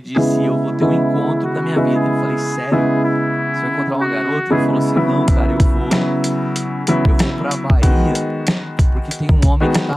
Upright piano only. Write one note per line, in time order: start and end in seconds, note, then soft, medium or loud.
0.16 0.76 C#3 medium
0.16 0.76 G#3 medium
0.16 0.76 B3 medium
0.16 0.77 E4 loud
0.81 1.70 C#3 medium
0.81 1.70 G#3 medium
0.81 1.71 B3 medium
0.81 1.71 E4 loud
1.76 2.51 C#3 medium
1.76 2.51 G#3 medium
1.76 2.51 B3 medium
1.76 2.52 E4 medium
2.72 4.34 C#3 medium
2.72 4.34 G#3 medium
2.72 4.34 B3 medium
2.72 4.34 E4 loud
4.51 4.93 C#3 loud
4.51 4.93 G#3 medium
4.51 4.93 B3 medium
4.51 4.93 E4 medium
4.96 5.26 C#3 medium
4.96 5.26 F#3 medium
4.96 5.26 B3 medium
4.96 5.26 E4 loud
5.27 5.87 C#3 medium
5.27 5.87 F#3 medium
5.27 5.87 B3 medium
5.27 5.88 E4 medium
5.91 6.80 C#3 medium
5.91 6.81 F#3 medium
5.91 6.81 B3 medium
5.91 6.81 E4 medium
6.88 7.62 C#3 medium
6.88 7.62 F#3 medium
6.88 7.63 B3 medium
6.88 7.63 E4 loud
7.82 9.44 D#3 medium
7.82 9.45 G#3 medium
7.82 9.45 B3 medium
7.82 9.45 F#4 loud
9.61 9.93 D#3 medium
9.61 9.93 G#3 medium
9.61 9.93 B3 medium
9.61 9.93 F#4 medium